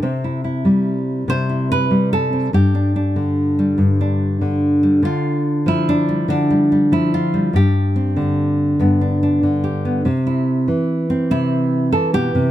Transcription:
0.00 1.27 C3 medium
0.00 2.32 C4 soft
0.00 1.29 G4 soft
0.24 0.43 E4 soft
0.44 1.48 E4 soft
0.65 1.89 G3 medium
1.28 2.48 C3 medium
1.28 1.71 C5 medium
1.49 2.49 E4 soft
1.72 2.12 B4 medium
1.91 2.49 G3 medium
2.13 2.54 A4 medium
2.33 2.49 C4 soft
2.53 3.77 G2 medium
2.53 5.05 G4 medium
2.75 2.95 D4 soft
2.96 4.00 D4 soft
3.16 4.40 D3 medium
3.59 4.82 G3 soft
3.78 4.99 G2 medium
4.01 5.05 D4 soft
4.41 5.01 D3 medium
4.83 5.04 G3 soft
5.03 6.27 D3 medium
5.03 5.88 F4 medium
5.66 6.91 F3 medium
5.66 6.72 E4 medium
5.89 6.29 D4 medium
6.09 6.49 G3 soft
6.28 7.49 D3 medium
6.28 7.13 D4 medium
6.50 6.71 G3 soft
6.72 7.33 G3 soft
6.92 7.50 F3 medium
6.92 7.55 E4 medium
7.14 7.55 F4 medium
7.34 8.80 G3 soft
7.53 8.74 G2 medium
7.53 9.63 G4 medium
7.96 8.75 C4 soft
8.16 9.42 D3 medium
8.79 10.00 G2 medium
8.79 9.84 B3 soft
9.01 9.22 D4 soft
9.23 10.01 D4 soft
9.43 10.06 D3 medium
9.64 10.00 G4 soft
9.85 10.01 B3 soft
10.05 10.68 C3 medium
10.05 11.09 C4 soft
10.27 11.29 E4 soft
10.68 11.93 E3 medium
11.10 12.51 C4 soft
11.31 11.93 C3 medium
11.31 11.92 E4 medium
11.92 12.51 E3 medium
11.92 12.14 A4 medium
12.13 12.35 B2 medium
12.13 12.51 G4 medium
12.35 12.51 C3 medium

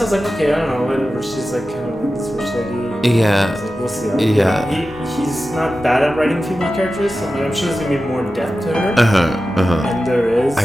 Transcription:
0.00 0.23 C#2 medium
0.00 0.28 F#2 soft
0.00 0.25 G#2 soft
0.00 0.28 G#3 medium
0.00 0.08 G#4 medium
0.00 0.28 C#5 medium
0.00 0.28 E5 medium
0.08 0.25 G#4 medium
0.25 1.27 G#2 medium
0.25 0.53 D#5 medium
0.39 0.60 D#4 medium
0.43 0.71 B4 medium
0.60 0.89 G#4 medium
0.65 0.86 D#4 soft
0.79 1.07 D#3 medium
0.79 1.00 G#3 medium
0.93 1.14 C#3 medium
0.93 1.13 D#4 medium
1.06 1.26 G#3 medium
1.15 1.42 G#4 medium
1.32 1.53 D#3 medium
1.32 1.59 D#5 medium
1.46 1.66 D#4 medium
1.46 1.76 B4 medium
1.67 1.94 G#4 medium
1.72 1.92 D#4 medium
1.84 2.12 D#3 medium
1.84 2.05 G#3 soft
1.98 2.18 D#4 medium
2.03 2.19 C#3 medium
2.13 2.32 G#3 medium
2.20 2.37 G#4 medium
2.38 3.40 G2 medium
2.38 2.65 D#5 medium
2.51 2.71 D#4 medium
2.56 2.83 C#5 medium
2.73 3.00 A#4 medium
2.78 2.98 D#4 medium
2.91 3.18 G3 medium
2.91 3.11 A#3 medium
3.04 3.24 D#4 medium
3.08 3.25 E3 medium
3.16 3.37 A#3 medium
3.24 3.42 A#4 medium
3.41 4.44 G#2 medium
3.41 3.70 D#5 medium
3.55 3.77 D#4 medium
3.60 3.88 B4 medium
3.78 4.06 G#4 medium
3.83 4.04 D#4 medium
3.96 4.24 D#3 medium
3.96 4.17 B3 medium
4.08 4.29 D#4 medium
4.14 4.31 C#3 medium
4.21 4.42 B3 medium
4.31 4.48 G#4 medium
4.48 5.51 D#2 medium
4.48 4.76 F#5 loud
4.65 4.93 B4 medium
4.82 5.11 F#4 medium
4.99 5.28 D#3 medium
4.99 5.21 B3 medium
5.17 5.35 C#3 medium
5.25 5.48 B3 medium
5.35 5.64 F#4 medium
5.53 6.57 D#2 medium
5.53 5.82 F#5 medium
5.70 5.99 B4 medium
5.88 6.17 F#4 medium
6.07 6.35 D#3 medium
6.07 6.28 B3 medium
6.25 6.43 C#3 medium
6.34 6.55 B3 medium
6.43 6.61 F#4 medium
6.61 7.64 C#2 medium
6.61 6.89 E5 loud
6.79 7.07 C#5 medium
6.96 7.24 G#4 medium
7.14 7.42 G#2 medium
7.14 7.35 G#3 medium
7.33 7.50 F#2 medium
7.42 7.62 G#3 medium
7.50 7.78 G#4 medium
7.66 7.88 G#2 medium
7.66 7.95 E5 medium
7.85 8.14 C#5 medium
8.03 8.32 G#4 medium
8.21 8.49 G#2 medium
8.21 8.42 G#3 medium
8.39 8.57 F#2 medium
8.49 8.70 G#3 medium
8.57 8.74 G#4 medium
8.74 9.80 C2 medium
8.74 9.03 G5 loud
8.92 9.21 E5 medium
9.10 9.39 A#4 medium
9.28 9.57 G2 medium
9.28 9.50 A#3 medium
9.46 9.64 F#2 medium
9.55 9.77 A#3 medium
9.65 9.83 A#4 medium
9.84 10.36 B1 medium
9.84 10.13 G#5 medium
10.01 10.31 E5 medium
10.19 10.38 B4 medium
10.37 10.60 B1 medium
10.37 10.60 F#5 medium

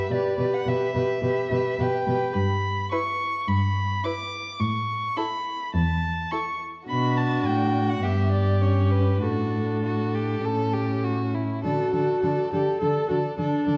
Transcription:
0.00 0.10 B4 soft
0.00 0.13 E5 medium
0.10 0.18 B2 soft
0.10 0.38 G4 soft
0.10 0.38 B4 soft
0.10 0.55 D5 medium
0.38 0.46 B2 soft
0.38 0.66 G4 soft
0.38 0.65 B4 soft
0.54 0.70 F#5 medium
0.66 0.74 B2 soft
0.66 0.94 G4 soft
0.66 0.94 B4 soft
0.66 1.82 E5 medium
0.94 1.03 B2 soft
0.94 1.22 G4 soft
0.94 1.22 B4 soft
1.22 1.30 B2 soft
1.22 1.50 G4 soft
1.22 1.50 B4 soft
1.51 1.59 B2 soft
1.51 1.79 G4 soft
1.51 1.78 B4 soft
1.79 1.87 B2 medium
1.79 2.07 G4 soft
1.79 2.06 B4 soft
1.79 2.35 G5 medium
2.07 2.15 B2 soft
2.07 2.35 G4 soft
2.07 2.35 B4 soft
2.34 2.80 G2 medium
2.34 2.91 B5 medium
2.91 3.00 E4 soft
2.91 2.99 B4 soft
2.91 3.49 C#6 medium
3.47 3.91 G2 medium
3.47 4.05 B5 medium
4.04 4.12 E4 soft
4.04 4.12 B4 soft
4.04 4.62 D6 medium
4.60 5.05 A2 medium
4.60 5.18 C#6 medium
5.17 5.25 E4 soft
5.17 5.25 A4 soft
5.17 5.74 B5 medium
5.74 6.19 E2 medium
5.74 6.33 A5 medium
6.31 6.39 E4 soft
6.31 6.40 A4 soft
6.31 6.60 C#6 medium
6.88 7.43 B2 soft
6.88 7.99 D4 soft
6.88 8.05 F#4 medium
6.88 7.19 B5 medium
7.17 7.49 A5 medium
7.47 8.03 A2 soft
7.47 7.91 G5 medium
7.89 8.05 F#5 medium
8.03 9.20 G2 soft
8.03 8.63 B3 soft
8.03 9.22 G4 soft
8.03 8.31 E5 medium
8.32 8.63 D5 medium
8.61 9.20 C#4 soft
8.61 8.93 C#5 soft
8.91 9.24 B4 medium
9.21 10.42 A2 soft
9.21 10.42 D4 soft
9.21 9.77 F#4 soft
9.21 11.05 A4 medium
9.84 10.16 F#4 soft
10.15 10.46 G4 soft
10.44 11.41 A2 soft
10.44 11.42 C#4 soft
10.44 10.75 A4 soft
10.73 11.05 G4 soft
11.04 11.36 F#4 soft
11.34 11.63 E4 soft
11.63 11.72 D3 soft
11.63 12.48 F#4 medium
11.63 11.92 A4 soft
11.63 11.93 D5 soft
11.93 12.01 D3 soft
11.93 12.22 A4 soft
11.93 12.22 D5 soft
12.22 12.31 D3 soft
12.22 12.52 A4 soft
12.22 12.51 D5 soft
12.52 12.60 D3 soft
12.52 12.80 G4 soft
12.52 12.80 A4 soft
12.52 12.81 D5 soft
12.80 12.89 D3 soft
12.80 13.08 A4 soft
12.80 13.09 A4 medium
12.80 13.09 D5 soft
13.09 13.18 D3 soft
13.09 13.17 F#4 soft
13.09 13.37 A4 soft
13.09 13.37 D5 soft
13.37 13.46 D3 soft
13.37 13.77 D4 soft
13.37 13.65 A4 soft
13.37 13.65 D5 soft
13.66 13.75 D3 soft
13.66 13.77 A4 soft
13.66 13.77 D5 soft

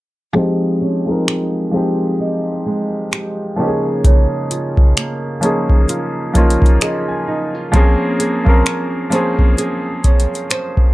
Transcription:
0.33 1.03 F3 loud
0.33 3.85 F3 medium
0.33 1.03 G#3 medium
0.33 1.04 C4 medium
0.33 1.04 D#4 medium
0.38 1.05 G4 loud
0.81 1.08 C#4 medium
1.06 1.69 F3 medium
1.06 1.70 G#3 medium
1.06 1.70 C4 medium
1.06 2.19 D#4 soft
1.06 1.71 D#4 medium
1.11 1.72 A#4 medium
1.28 2.66 G#3 medium
1.28 finger snap loud
1.71 3.48 F3 medium
1.71 3.49 G#3 medium
1.71 3.49 C4 medium
1.71 3.50 D#4 medium
1.71 3.11 G4 medium
1.76 3.51 G4 medium
2.20 3.69 D#4 medium
2.66 4.97 G#3 medium
3.12 3.69 G4 medium
3.12 finger snap loud
3.56 4.03 C#3 medium
3.56 5.33 F3 medium
3.56 5.34 A#3 medium
3.56 5.34 C#4 medium
3.56 5.35 D#4 medium
3.61 3.67 G4 medium
3.67 5.38 G#4 medium
4.04 7.74 C#3 medium
4.04 kick loud
4.04 closed hi-hat medium
4.51 5.89 F4 medium
4.51 closed hi-hat medium
4.77 kick medium
4.97 6.35 A#3 medium
4.97 finger snap loud
4.97 closed hi-hat medium
5.41 6.30 F3 medium
5.41 6.30 A#3 medium
5.41 6.31 C#4 medium
5.41 6.31 D#4 medium
5.41 6.81 G#4 medium
5.41 closed hi-hat medium
5.45 6.32 G#4 medium
5.70 kick medium
5.89 7.27 F4 medium
5.89 closed hi-hat medium
6.33 7.66 F3 medium
6.33 7.67 A#3 medium
6.33 7.73 A#3 medium
6.33 7.67 C#4 medium
6.33 7.68 D#4 medium
6.33 kick medium
6.33 closed hi-hat medium
6.38 7.68 F4 medium
6.50 closed hi-hat soft
6.62 kick medium
6.62 closed hi-hat soft
6.81 8.19 G#4 medium
6.81 7.06 D#5 medium
6.81 finger snap medium
6.81 closed hi-hat medium
7.08 7.70 G#5 medium
7.28 7.55 D#4 medium
7.55 7.84 F4 soft
7.72 8.41 F3 loud
7.72 8.42 A#3 medium
7.72 10.94 A#3 medium
7.72 8.42 C4 medium
7.72 8.43 C#4 medium
7.72 kick loud
7.72 closed hi-hat medium
7.76 8.43 G#4 loud
8.20 9.57 G#4 medium
8.20 closed hi-hat medium
8.45 9.08 F3 medium
8.45 9.08 A#3 medium
8.45 9.09 C4 medium
8.45 9.10 C#4 medium
8.45 kick medium
8.49 9.10 A#4 medium
8.66 10.04 C#4 medium
8.66 finger snap loud
8.66 closed hi-hat medium
9.10 10.87 F3 medium
9.10 10.87 A#3 medium
9.10 10.88 C4 medium
9.10 10.89 C#4 medium
9.10 10.49 C5 medium
9.10 closed hi-hat medium
9.15 10.89 G#4 medium
9.39 kick medium
9.58 10.94 G#4 medium
9.58 closed hi-hat medium
10.04 10.94 C#4 medium
10.04 kick medium
10.04 closed hi-hat medium
10.20 closed hi-hat soft
10.35 closed hi-hat soft
10.51 10.94 C5 medium
10.51 finger snap loud
10.51 closed hi-hat medium
10.77 kick medium

